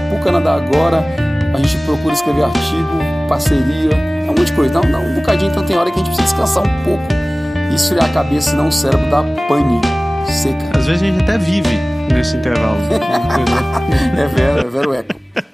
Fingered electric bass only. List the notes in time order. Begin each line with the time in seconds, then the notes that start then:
Already playing: D#2
0.28 F2
0.74 D#2
1.19 D#2
1.64 D#2
2.33 D#2
2.55 D#2
3.01 D#2
3.47 D#2
3.92 F2
4.37 D#2
4.83 D#2
5.27 D#2
5.96 D#2
6.19 D#2
6.65 D#2
7.10 D#2
7.54 F2
8.00 D#2
8.46 D#2
8.92 D#2
9.60 D#2
9.83 D#2
10.28 D#2
10.74 D#2
11.19 F2
11.64 D#2
12.10 D#2
12.56 D#2
13.24 D#2
13.47 D#2
13.92 D#2
14.37 D#2